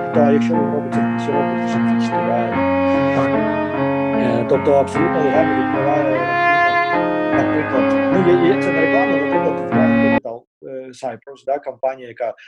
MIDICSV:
0, 0, Header, 1, 3, 480
1, 0, Start_track
1, 0, Key_signature, -5, "major"
1, 0, Tempo, 801389
1, 77, Time_signature, 6, 3, 24, 8
1, 6099, End_track
2, 0, Start_track
2, 0, Title_t, "Cello"
2, 0, Program_c, 0, 42
2, 322, Note_on_c, 0, 56, 57
2, 429, Note_off_c, 0, 56, 0
2, 559, Note_on_c, 0, 58, 81
2, 1528, Note_on_c, 0, 61, 86
2, 1537, Note_off_c, 0, 58, 0
2, 2009, Note_on_c, 0, 63, 77
2, 2018, Note_off_c, 0, 61, 0
2, 2253, Note_on_c, 0, 61, 70
2, 2262, Note_off_c, 0, 63, 0
2, 2785, Note_off_c, 0, 61, 0
2, 2961, Note_on_c, 0, 60, 82
2, 3441, Note_on_c, 0, 63, 75
2, 3450, Note_off_c, 0, 60, 0
2, 3689, Note_on_c, 0, 65, 98
2, 3698, Note_off_c, 0, 63, 0
2, 4159, Note_on_c, 0, 63, 86
2, 4168, Note_off_c, 0, 65, 0
2, 4627, Note_off_c, 0, 63, 0
2, 4631, Note_on_c, 0, 61, 78
2, 4874, Note_on_c, 0, 60, 74
2, 4883, Note_off_c, 0, 61, 0
2, 5111, Note_on_c, 0, 61, 86
2, 5120, Note_off_c, 0, 60, 0
2, 5653, Note_off_c, 0, 61, 0
2, 5824, Note_on_c, 0, 61, 88
2, 6099, Note_off_c, 0, 61, 0
2, 6099, End_track
3, 0, Start_track
3, 0, Title_t, "Grand piano"
3, 0, Program_c, 1, 0
3, 0, Control_c, 1, 64, 127
3, 0, Note_on_c, 1, 44, 39
3, 0, Note_on_c, 1, 49, 35
3, 0, Note_on_c, 1, 53, 51
3, 0, Note_on_c, 1, 77, 60
3, 0, Note_on_c, 1, 80, 45
3, 62, Note_off_c, 1, 49, 0
3, 62, Note_off_c, 1, 77, 0
3, 71, Note_off_c, 1, 53, 0
3, 81, Note_on_c, 1, 46, 59
3, 85, Control_c, 1, 64, 0
3, 91, Note_off_c, 1, 44, 0
3, 92, Note_off_c, 1, 80, 0
3, 188, Control_c, 1, 64, 127
3, 321, Note_on_c, 1, 53, 45
3, 543, Note_off_c, 1, 46, 0
3, 552, Note_on_c, 1, 46, 46
3, 785, Note_off_c, 1, 53, 0
3, 794, Note_on_c, 1, 53, 48
3, 1025, Note_off_c, 1, 46, 0
3, 1034, Note_on_c, 1, 46, 41
3, 1262, Note_off_c, 1, 53, 0
3, 1271, Note_on_c, 1, 53, 52
3, 1501, Note_off_c, 1, 46, 0
3, 1507, Note_off_c, 1, 53, 0
3, 1509, Note_on_c, 1, 42, 56
3, 1526, Control_c, 1, 64, 0
3, 1638, Control_c, 1, 64, 127
3, 1761, Note_on_c, 1, 49, 40
3, 1996, Note_on_c, 1, 57, 44
3, 2228, Note_off_c, 1, 49, 0
3, 2237, Note_on_c, 1, 49, 43
3, 2465, Note_off_c, 1, 57, 0
3, 2474, Note_on_c, 1, 57, 39
3, 2707, Note_off_c, 1, 42, 0
3, 2716, Note_on_c, 1, 42, 50
3, 2935, Note_off_c, 1, 49, 0
3, 2941, Note_off_c, 1, 57, 0
3, 2949, Note_off_c, 1, 42, 0
3, 2963, Note_on_c, 1, 37, 57
3, 2964, Control_c, 1, 64, 0
3, 3060, Control_c, 1, 64, 127
3, 3194, Note_on_c, 1, 44, 45
3, 3435, Note_on_c, 1, 49, 48
3, 4131, Note_off_c, 1, 44, 0
3, 4150, Note_on_c, 1, 53, 53
3, 4372, Note_off_c, 1, 49, 0
3, 4376, Note_off_c, 1, 37, 0
3, 4387, Note_on_c, 1, 32, 58
3, 4630, Note_on_c, 1, 44, 42
3, 4863, Note_on_c, 1, 49, 48
3, 5089, Note_off_c, 1, 53, 0
3, 5568, Note_off_c, 1, 44, 0
3, 5584, Note_on_c, 1, 53, 54
3, 5805, Note_off_c, 1, 49, 0
3, 5807, Note_off_c, 1, 32, 0
3, 5820, Note_on_c, 1, 46, 62
3, 5822, Note_off_c, 1, 53, 0
3, 5844, Control_c, 1, 64, 0
3, 5944, Control_c, 1, 64, 127
3, 6062, Note_on_c, 1, 53, 43
3, 6099, Note_off_c, 1, 46, 0
3, 6099, Note_off_c, 1, 53, 0
3, 6099, End_track
0, 0, End_of_file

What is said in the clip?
То а якщо він робиться в кінці року, то вже 200, да? Так. Е, тобто абсолютно легально відкриває рахунок. Наприклад, ну є, це не реклама, наприклад, в Dragon Capital е, Cyprus, да, компанія, яка